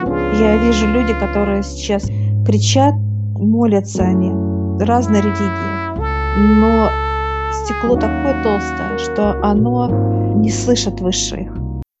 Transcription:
Already playing: F#4
0.00 F3 B3
0.05 C#2 C#4 D4 F4
0.10 G#4
2.03 G#2
3.95 F#3 A3
3.99 F#2 C#4 E4
4.06 F#4
5.01 E4
5.96 C#2 A4
7.65 G#4
7.86 F#3 A#3
7.92 D#2 C#4 D#4 F#4
7.98 F5
8.89 A#4
9.23 C#2
9.40 F#4
9.56 A#1
9.87 G#1 F#3 A#3 C4 D#4
9.92 F4
11.55 C2

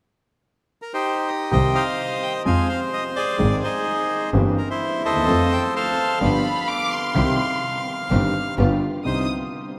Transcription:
0.82 A#4
0.94 D#4 G4 C5
1.28 D#5
1.51 C2 C3 D#3 G3 C4 G4 C5 D#5 G5
1.75 C5 F5
2.23 G5
2.45 F2 F3 G#3 C4 G#4 C5 F5 G#5
2.69 F5
2.93 D#5
3.16 G#4 D5
3.38 G#1 G#2 D#3 G#3 C4 G#4
3.63 D#4 G#4 C5
4.33 G1 G2 E3 A#3 C4 G4
4.58 A#4
4.70 E4 C5
5.04 D#2 A4 C5 D#5
5.10 D2
5.16 D#2
5.22 E2
5.27 F2 F3 A3 C4 F4 A4
5.52 G5
5.76 A4 C5 F5
6.20 G1 G2 F3 B3 D4 F4 G4 B5
6.68 D6
6.92 C6
7.15 C2 C3 D#3 G3 C4 D#4 G4
8.10 G1 G2 D#3 G3 C4 D#4 G4
8.57 G1 G2 D3 G3 B3 F4 G4
9.04 C2 G3 C4 D#4 G4 C5 D#6

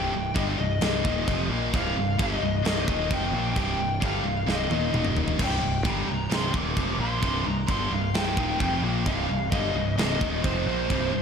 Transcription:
Already playing: C1 C2 G2 C3 G5
0.12 C1 C2 G2
0.35 G1 G2 D3 G3 D#5, kick, china
0.58 C1 C2 G2 D#5
0.81 C1 C2 G2 C3, snare, china
1.04 D#1 D#2 A#2 D#3, kick
1.27 F1 F2 C3 F3, kick, china
1.49 A#1 A#2 F3 A#3
1.73 C1 C2 G2 C3 F5, kick, china
1.95 C1 C2 G2
2.18 G1 G2 D3 G3 D#5, kick, china
2.41 C1 C2 G2
2.62 C1 C2 G2 C3, snare, china
2.67 D#5
2.86 D#1 D#2 A#2 D#3, kick
3.08 F1 F2 C3 F3, kick, china
3.14 G5
3.32 A#1 A#2 F3 A#3
3.55 C1 C2 G2 C3 G5, kick, china
3.78 C1 C2 G2
4.00 G1 G2 D3 G3 F5, kick, china
4.23 C1 C2 G2
4.46 C1 C2 G2 C3, snare
4.51 D#5
4.70 D#1 D#2 A#2 D#3, high tom
4.93 D#1 D#2 A#2 D#3, mid tom
5.05 mid tom
5.17 floor tom
5.28 floor tom
5.39 C1 C2 G2 C3, kick, china, crash
5.44 G5
5.61 C1 C2 G2
5.84 G1 G2 D3 G3, kick, china
5.90 A#5
6.06 C1 C2 G2
6.30 C1 C2 G2 C3, snare, china
6.35 C6
6.54 D#1 D#2 A#2 D#3 D6, kick
6.76 F1 F2 C3 F3, kick, china
6.99 A#1 A#2 F3 A#3 C6
7.22 C1 C2 G2 C3, kick, china
7.45 C1 C2 G2 A#5
7.68 G1 G2 D3 G3 C6, kick, china
7.90 C1 C2 G2 F5
8.13 C1 C2 G2 C3 G5, snare, china
8.37 D#1 D#2 A#2 D#3, kick
8.60 F1 F2 C3 F3, kick, china
8.82 A#1 A#2 F3 A#3
9.06 C1 C2 G2 C3 F5, kick, china
9.29 C1 C2 G2
9.51 G1 G2 D3 G3 D#5, kick, china
9.74 C1 C2 G2
9.96 C1 C2 G2 C3 D#5, snare, china
10.21 D#1 D#2 A#2 D#3, kick
10.43 F1 F2 C3 F3 C5, kick, china
10.66 A#1 A#2 F3 A#3
10.90 C1 C2 G2 C3, kick, china
11.12 C1 C2 G2

